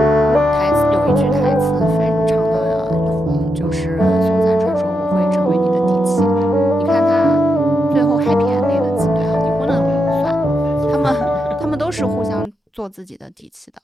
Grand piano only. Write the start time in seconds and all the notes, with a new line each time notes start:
Already playing: D2 F#4
0.35 D5
0.72 A2
1.07 G1
1.44 B4 G5
1.80 A1
2.17 A4
2.54 C#5
2.90 E2
3.26 D2
3.63 E2
4.00 F#2
4.38 A4
4.75 D5
5.11 F#3
5.47 E3
5.83 F#3
6.18 G2
6.52 A#4
6.89 D5
7.24 D3
7.58 C#3
7.93 D3
8.27 G2
8.63 D5 E5
8.99 A1
9.33 D5 A5
9.69 A1
10.06 E5 A5
10.44 D2
10.83 A4
11.21 F#5
11.60 A2
11.99 G2
12.38 A2